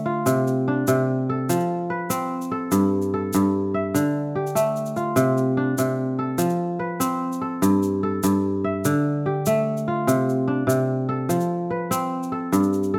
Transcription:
Already playing: D3 A3 G4
0.06 F4
0.26 C3, shaker
0.47 shaker
0.68 D4
0.87 C3, shaker
1.29 A4
1.49 F3, shaker
1.60 shaker
1.90 B4
2.10 C4, shaker
2.42 shaker
2.51 A4
2.72 G2, shaker
3.02 shaker
3.14 A4
3.33 G2, shaker
3.74 E5
3.94 D3, shaker
4.35 G4
4.47 shaker
4.55 A3, shaker
4.76 shaker
4.86 shaker
4.96 F4, shaker
5.16 C3, shaker
5.37 shaker
5.57 D4
5.78 C3, shaker
6.19 A4
6.38 F3, shaker
6.50 shaker
6.79 B4
7.00 C4, shaker
7.32 shaker
7.41 A4
7.62 G2, shaker
7.83 shaker
8.03 A4
8.23 G2, shaker
8.64 E5
8.85 D3, shaker
9.26 G4
9.46 A3, shaker
9.77 shaker
9.88 F4
10.07 C3, shaker
10.29 shaker
10.48 D4
10.67 C3, shaker
11.09 A4
11.29 F3, shaker
11.40 shaker
11.70 B4
11.91 C4, shaker
12.23 shaker
12.32 A4
12.52 G2, shaker
12.63 shaker
12.73 shaker
12.83 shaker
12.94 A4

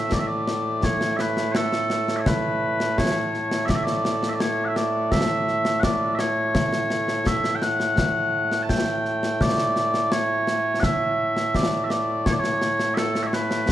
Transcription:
Already playing: A2 A3 E5
0.12 D5, concert bass drum, snare
0.19 E5
0.27 D5
0.47 snare
0.83 C#5, concert bass drum, snare
1.01 snare
1.17 B4 E5, snare
1.37 snare
1.52 A4 C#5, snare
1.73 snare
1.90 snare
2.08 snare
2.16 C#5 E5
2.26 B4, concert bass drum, snare
2.80 snare
2.98 C#5, concert bass drum, snare
3.16 snare
3.34 snare
3.51 snare
3.66 D5 E5, concert bass drum, snare
3.75 E5
3.83 D5, snare
4.05 snare
4.23 snare
4.29 E5
4.34 D5
4.40 C#5, snare
4.65 E5 F#5
4.76 D5, snare
5.12 E5, concert bass drum, snare
5.48 snare
5.65 snare
5.80 D5 F#5, concert bass drum, snare
6.15 E5, snare
6.19 C#5
6.55 concert bass drum, snare
6.72 snare
6.90 snare
7.08 snare
7.26 E5, concert bass drum, snare
7.44 snare
7.55 G5
7.62 F#5, snare
7.80 snare
7.98 concert bass drum, snare
8.52 snare
8.63 A5
8.69 G5, concert bass drum, snare
8.87 snare
9.05 snare
9.23 snare
9.41 D5, concert bass drum, snare
9.58 snare
9.76 snare
9.94 snare
10.12 C#5, snare
10.47 snare
10.80 E5 F#5, concert bass drum, snare
11.37 snare
11.54 D5, concert bass drum, snare
11.84 E5
11.90 D5, snare
12.26 C#5, concert bass drum, snare
12.33 D5
12.40 C#5
12.44 snare
12.62 snare
12.79 snare
12.94 A4 E5, snare
13.15 snare
13.23 C#5 E5
13.33 B4, snare
13.51 snare

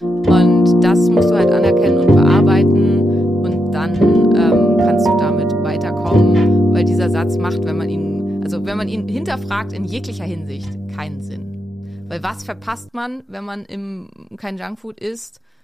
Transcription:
Already playing: F3 A#3 D4 F4
0.27 F3 A#3 D4 F4
1.17 A4 D5
1.39 G4 C5
1.63 F4 A#4
1.86 C4 F4
2.08 G2 D3 G3 A#3 D4 F4
4.01 G3 A3 D4 F4
4.08 A#3
4.52 D5
4.79 F5
5.06 A#5
6.11 G2 G3 A#3 D4 F4

